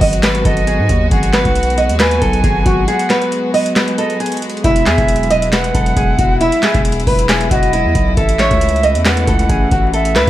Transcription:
Already playing: F#3 G#3 B3 F#4, downlifter
0.01 G#1 D#5, kick, open hi-hat
0.13 closed hi-hat
0.23 B4, snare, clap, closed hi-hat
0.35 closed hi-hat
0.45 G#1 A4 D#5, kick, closed hi-hat
0.57 closed hi-hat
0.67 G#4, closed hi-hat
0.79 G#2
0.89 D#2, kick, closed hi-hat
1.11 G#1 G#4 F#5, kick, closed hi-hat
1.23 closed hi-hat
1.33 B4, snare, clap, closed hi-hat
1.45 B1, kick, closed hi-hat
1.55 closed hi-hat
1.63 closed hi-hat
1.70 closed hi-hat
1.78 D#5, closed hi-hat
1.89 D#2, closed hi-hat
2.00 B4 G#5, snare, clap, closed hi-hat
2.11 closed hi-hat
2.22 B1 A4, kick, closed hi-hat
2.33 closed hi-hat
2.44 G#1 G#4, kick, closed hi-hat
2.66 G#1 F#4, kick, closed hi-hat
2.88 G#4 F#5, closed hi-hat
2.99 closed hi-hat
3.10 B4, snare, clap, closed hi-hat
3.22 closed hi-hat
3.32 closed hi-hat
3.54 D#5, open hi-hat
3.66 closed hi-hat
3.76 B4, snare, clap, closed hi-hat
3.88 closed hi-hat
3.98 A4 D#5, closed hi-hat
4.10 closed hi-hat
4.20 G#4, closed hi-hat
4.26 closed hi-hat
4.32 closed hi-hat
4.37 closed hi-hat
4.42 closed hi-hat
4.50 closed hi-hat
4.57 closed hi-hat
4.64 E1 E4 E5, kick, closed hi-hat
4.76 closed hi-hat
4.86 E2 G#4, snare, clap, closed hi-hat
4.98 E1, kick, closed hi-hat
5.08 closed hi-hat
5.16 closed hi-hat
5.23 closed hi-hat
5.30 D#5, closed hi-hat
5.42 closed hi-hat
5.52 B4 F#5, snare, clap, closed hi-hat
5.64 closed hi-hat
5.74 E1 A4, kick, closed hi-hat
5.86 closed hi-hat
5.97 E1 G#4, kick, closed hi-hat
6.19 E1 F#4, kick, closed hi-hat
6.41 E4 E5, closed hi-hat
6.52 closed hi-hat
6.63 G#4, snare, clap, closed hi-hat
6.74 E1, kick, closed hi-hat
6.85 closed hi-hat
6.92 closed hi-hat
7.00 closed hi-hat
7.07 E1 B4, kick, open hi-hat
7.19 closed hi-hat
7.29 G#4, snare, clap, closed hi-hat
7.41 closed hi-hat
7.51 E1 F#4 D#5, kick, closed hi-hat
7.63 closed hi-hat
7.73 E4, closed hi-hat
7.85 E2
7.95 B1, kick, closed hi-hat
8.17 A1 C#3 E3 A3 A4 E5, kick, closed hi-hat
8.29 closed hi-hat
8.39 C#5, snare, clap, closed hi-hat
8.51 C#2, kick, closed hi-hat
8.61 closed hi-hat
8.69 closed hi-hat
8.76 closed hi-hat
8.83 D#5, closed hi-hat
8.95 E2, closed hi-hat
9.05 B4 F#5, snare, clap, closed hi-hat
9.17 closed hi-hat
9.27 C#2 A4, kick, closed hi-hat
9.39 closed hi-hat
9.49 A1 G#4, kick, closed hi-hat
9.71 A1 F#4, kick, closed hi-hat
9.94 A4 E5, closed hi-hat
10.05 closed hi-hat
10.16 C#2 B4, snare, clap, closed hi-hat

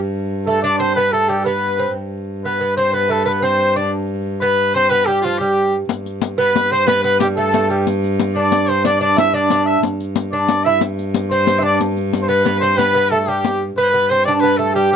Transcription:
Already playing: G2
0.47 A3 A4
0.63 D4 D5
0.79 C4 C5
0.95 B3 B4
1.12 A3 A4
1.29 G3 G4
1.44 B3 B4
1.79 C4
1.94 G2
2.44 B3 B4
2.61 B3
2.76 C4 C5
2.93 B3 B4
3.09 A3 A4
3.25 B3 B4
3.42 C4 C5
3.76 D4 D5
4.40 B3 B4
4.73 C4 C5
4.89 B3 B4
5.06 G3 G4
5.22 F3 F4
5.38 G3 G4
5.89 G2, riq
6.06 riq
6.22 riq
6.38 B3 B4
6.55 B4, riq
6.71 C4 C5
6.87 B3 B4, riq
7.04 B3 B4, riq
7.19 G3 G4, riq
7.36 A3 A4
7.54 A3, riq
7.70 G3 G4
7.87 riq
8.04 riq
8.20 riq
8.34 D4 D5
8.52 D5, riq
8.68 C4 C5
8.84 D4 D5, riq
9.01 D4 D5, riq
9.17 E4 E5, riq
9.34 D4 D5, riq
9.50 D4 D5, riq
9.66 E5
9.83 G2, riq
10.00 riq
10.16 riq
10.32 D4 D5
10.49 riq
10.65 E4 E5
10.81 riq
10.99 riq
11.14 riq
11.30 C4 C5
11.47 C4, riq
11.58 D4 E4 E5
11.63 D5
11.81 riq
11.97 riq
12.13 riq
12.22 C5
12.29 B3 B4
12.45 B3 B4, riq
12.60 C4 C5
12.77 B3 B4, riq
12.95 B3
13.11 A3 A4
13.26 G3 G4
13.44 riq
13.77 G2 B3 B4
13.83 C5
13.90 B4
13.94 B3
14.08 C4 C5
14.25 D4 D5
14.40 B3 B4
14.58 A3 A4
14.75 G3 G4
14.92 G4

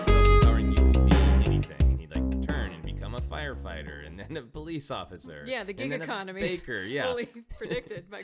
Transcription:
Already playing: D#5
0.08 F#1 G#4, closed hi-hat
0.25 closed hi-hat
0.42 C2, kick, closed hi-hat
0.77 C2, closed hi-hat
0.94 C2, closed hi-hat
1.11 C2, snare, closed hi-hat
1.46 G1, closed hi-hat
1.63 closed hi-hat
1.80 C2, kick, closed hi-hat
2.15 C2, closed hi-hat
2.32 closed hi-hat
2.49 C2, snare, closed hi-hat
2.84 G1, closed hi-hat
3.01 closed hi-hat
3.18 C#2, kick, closed hi-hat
3.53 C#2, closed hi-hat
3.70 C#2, closed hi-hat
3.87 C#2, snare, closed hi-hat
4.22 G#1, closed hi-hat
4.39 closed hi-hat
4.56 C#2, kick, closed hi-hat
4.91 C#2, closed hi-hat
5.08 closed hi-hat
5.25 C#2, snare, closed hi-hat
5.59 G#1, closed hi-hat
5.77 closed hi-hat

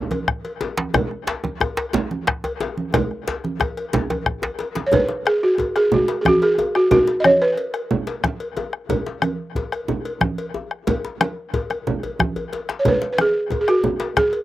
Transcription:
0.11 bombo rim, cowbell, high conga, djembe tone
0.28 bombo rim, bombo low
0.45 cowbell, high conga
0.61 cowbell, djembe slap, djembe tone, high conga
0.77 djembe slap, high conga
0.94 bombo rim, bombo low, cowbell, djembe tone, djembe bass, low conga
1.11 bombo rim
1.27 cowbell, djembe slap
1.44 bombo rim, djembe tone, high conga
1.61 bombo rim, bombo low, cowbell, djembe slap, djembe tone
1.77 cowbell, djembe slap
1.93 djembe slap, djembe tone, high conga, djembe bass, low conga
2.11 bombo rim, high conga
2.27 bombo rim, bombo low, djembe slap
2.44 cowbell, djembe tone, high conga
2.61 cowbell, djembe slap, djembe tone, high conga
2.77 high conga
2.94 bombo rim, bombo low, cowbell, djembe tone, low conga, djembe bass
3.11 bombo rim
3.27 bombo rim, cowbell, djembe slap, djembe tone
3.44 bombo rim, djembe slap, high conga
3.60 bombo rim, bombo low, cowbell, djembe tone
3.77 bombo rim, cowbell
3.93 bombo rim, djembe slap, high conga, djembe tone, djembe bass, low conga
4.10 cowbell, high conga, djembe tone
4.26 bombo rim, bombo low, djembe bass
4.42 cowbell, djembe slap, djembe bass
4.59 bombo rim, cowbell, djembe slap, high conga
4.75 bombo rim, djembe slap, high conga
4.87 C#5
4.92 B4, bombo rim, bombo low, cowbell, djembe bass, low conga
5.09 djembe slap, high conga
5.26 G#4, bombo rim, cowbell
5.43 F#4
5.58 bombo low, cowbell, djembe tone
5.76 G#4, bombo rim, cowbell
5.92 F#4, djembe bass, low conga
6.08 cowbell, djembe slap
6.21 G#4, high conga
6.26 F#4, bombo rim, bombo low
6.42 G#4, cowbell
6.58 cowbell, djembe tone, high conga
6.75 F#4, bombo rim
6.91 F#4, bombo rim, bombo low, cowbell, djembe bass, low conga
7.07 djembe slap
7.20 D#5
7.24 C#5, bombo rim, high conga
7.42 B4
7.57 cowbell
7.74 bombo rim, cowbell
7.91 low conga, djembe bass
8.07 cowbell, djembe slap
8.24 bombo rim, bombo low, high conga
8.40 cowbell
8.57 cowbell, high conga, djembe tone
8.73 bombo rim
8.89 bombo rim, bombo low, cowbell, djembe bass, low conga
9.06 djembe slap, high conga
9.22 bombo rim, cowbell, high conga
9.55 bombo low, cowbell, djembe tone
9.72 bombo rim, cowbell
9.88 low conga, djembe bass
10.05 cowbell
10.21 bombo rim, bombo low, djembe slap, high conga
10.38 cowbell
10.54 djembe tone, high conga
10.71 bombo rim
10.87 bombo low, cowbell, low conga, djembe bass
11.05 djembe slap
11.21 bombo rim, cowbell, high conga
11.54 bombo rim, bombo low, cowbell, djembe tone
11.70 bombo rim, cowbell, high conga
11.87 low conga, djembe bass
12.03 cowbell, djembe bass
12.19 bombo rim, bombo low, high conga, djembe bass
12.36 cowbell, djembe bass
12.52 bombo rim, cowbell, djembe slap
12.69 bombo rim, djembe slap
12.79 C#5
12.85 B4, bombo rim, bombo low, cowbell, low conga, djembe bass
13.02 djembe slap, high conga
13.13 B4
13.18 G#4, bombo rim, cowbell, high conga
13.50 bombo low, cowbell, djembe tone
13.61 G#4
13.68 F#4, bombo rim, cowbell
13.84 djembe bass, low conga
14.00 cowbell, djembe slap
14.16 G#4, bombo rim, bombo low, djembe slap, high conga
14.33 cowbell

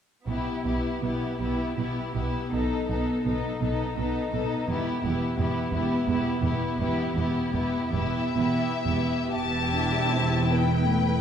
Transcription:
0.27 B1 B2 B3 E4 G4
0.64 B1 B2 B3 E4 G4
1.02 B1 B2 B3 E4 G4
1.39 B1 B2 B3 E4 G4
1.77 B1 B2 B3 E4 G4
2.14 B1 B2 B3 E4 G4
2.51 B1 B2 B3 D#4 A4
2.88 B1 B2 B3 D#4 A4
3.24 B1 B2 B3 D#4 A4
3.61 B1 B2 B3 D#4 A4
3.96 B1 B2 B3 D#4 A4
4.32 B1 B2 B3 D#4 A4
4.68 E1 E2 B3 E4 G4
5.03 E1 E2 B3 E4 G4
5.37 E1 E2 B3 E4 G4
5.72 E1 E2 B3 E4 G4
6.06 E1 E2 B3 E4 G4
6.42 E1 E2 B3 E4 G4
6.78 E1 E2 B3 E4 G4
7.15 E1 E2 B3 E4 G4
7.52 E1 E2 B3 E4 G4
7.91 E1 E2 B3 E4 G4 E5
8.35 E1 E2 B3 E4 G4
8.86 E1 E2 B3 E4 G4
9.32 E1 E2 B3 E4 G4 E5 A5
9.73 D4
10.12 C4
10.49 B3 B4 G5
10.86 A3

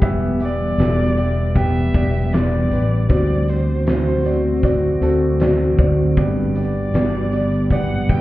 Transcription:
Already playing: G3 B3 G4 G5
0.01 E1 E3 B3 G4 E5, kick, closed hi-hat
0.40 B3 G4 D5 E5, closed hi-hat
0.78 E1 B3 G4 A4, snare, closed hi-hat
1.17 B3 G4 E5, closed hi-hat
1.54 B3 G4 E5 G5, kick, closed hi-hat
1.94 E1 B3 G4 D5, kick, closed hi-hat
2.32 B3 G4 D5, snare, closed hi-hat
2.71 A1 B3 G4 B4, closed hi-hat
3.09 D2 D3 A3 C4 F#4 D5, kick, closed hi-hat
3.47 C4 F#4 C5 D5, closed hi-hat
3.86 C4 F#4 C5, snare, closed hi-hat
4.25 C4 F#4 D5, closed hi-hat
4.63 C4 F#4 D5, kick, closed hi-hat
5.01 D2 C4 F#4 A4, closed hi-hat
5.39 C4 F#4 D5, snare, closed hi-hat
5.78 D2 C4 F#4 D5, kick, closed hi-hat
6.17 G1 G2 G3 B3 G4 D5, kick, closed hi-hat
6.55 B3 G4 D5, closed hi-hat
6.94 G1 B3 G4 D5, snare, closed hi-hat
7.32 B3 G4 D5, closed hi-hat
7.70 B3 G4 D5 F#5, kick, closed hi-hat
8.09 G1 B3 G4 E5 G5, kick, closed hi-hat

